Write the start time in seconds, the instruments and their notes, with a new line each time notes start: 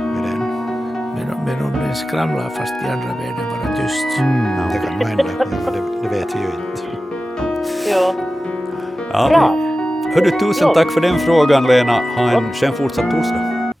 Already playing: harmonium B2 A#3 D#4, vibraphone A#3, grand piano D#4, clarinet F#4
0.15 frame drum
0.41 grand piano F#4
0.67 grand piano F#4, frame drum
0.95 grand piano F#4
1.22 frame drum
1.48 grand piano A#3, frame drum
1.74 harmonium B2 D#4 A#4, vibraphone B3, grand piano D#4, clarinet F#5, frame drum
2.02 frame drum
2.29 grand piano F#4
2.55 grand piano F#4, clarinet G#5, frame drum
2.83 grand piano F#4, clarinet A#5, frame drum
3.09 clarinet A#5, frame drum
3.38 grand piano A#3
3.63 harmonium C#3 B3 F#4, vibraphone D#4, grand piano D#4, clarinet G#5, frame drum
3.91 clarinet B5, frame drum
4.18 grand piano F#4, clarinet G#5
4.45 grand piano F#4, frame drum
4.71 grand piano F#4, frame drum
4.99 frame drum
5.24 grand piano A#3
5.51 harmonium F#2 A#3 F4 G#4, vibraphone F4, grand piano F4, frame drum
5.79 frame drum
6.05 grand piano F#4
6.31 grand piano F#4, frame drum
6.58 grand piano F#3, frame drum
6.86 frame drum
7.11 grand piano A#3
7.37 harmonium C#3 F#3 B3 D#4, grand piano D#4, vibraphone F4, frame drum
7.67 frame drum
7.91 grand piano F#4
8.18 grand piano F#4, frame drum
8.44 grand piano F#3
8.72 frame drum
8.98 grand piano A#3
9.25 harmonium B2 A#3, vibraphone D#4, grand piano D#4, clarinet A#5, frame drum
9.52 frame drum
9.78 grand piano F#4
10.05 grand piano F#4, clarinet B5, frame drum
10.32 grand piano F#4, clarinet C#6, frame drum
10.58 clarinet C#6, frame drum
10.85 grand piano A#3
11.11 harmonium C#3 B3 F#4, vibraphone B3, grand piano D#4, clarinet B5, frame drum
11.38 clarinet D#6, frame drum
11.65 grand piano F#4, clarinet B5
11.92 grand piano F#4, frame drum
12.17 grand piano F#4, frame drum
12.44 frame drum
12.71 grand piano A#3
12.97 harmonium F#2 G#3 A#3 G#4, grand piano F3, vibraphone A#3, clarinet F#5, frame drum
13.24 frame drum
13.51 grand piano F#4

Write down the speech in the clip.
med den. Men, men om den skramlar fast i andra världen vara tyst. Mm, Ja. Det kan nog hända. Ja, det, det vet vi ju inte. Ja. Ja. Bra. Hördu, tusen Ja. tack för den frågan, Lena. Ha en skön fortsatt torsdag.